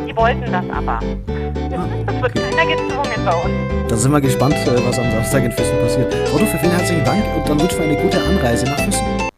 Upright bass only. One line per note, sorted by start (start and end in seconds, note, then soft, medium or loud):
0.19 0.63 C2 medium
0.73 1.17 G1 medium
1.27 1.71 D2 medium
1.81 2.25 A1 medium
2.36 2.79 G1 medium
2.89 3.12 A1 medium
3.16 3.39 B1 medium
3.43 3.65 C2 medium
3.70 3.93 D2 medium
3.97 4.20 C2 medium
4.24 4.47 B1 medium
4.50 4.93 A1 medium
5.04 5.47 E1 medium
5.58 6.01 E1 medium
6.11 6.54 B1 medium
6.64 7.07 A1 medium
7.18 7.61 E1 medium
7.71 8.14 G1 medium
8.24 8.67 D2 medium
8.78 9.21 A1 medium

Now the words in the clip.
Die wollten das aber. Ah, okay. Das wird keiner gezwungen bei uns. Dann sind wir gespannt, äh, was am Samstag in Füssen passiert. Frau Duffe, vielen herzlichen Dank ja. und dann wünschen wir eine gute Anreise nach Füssen.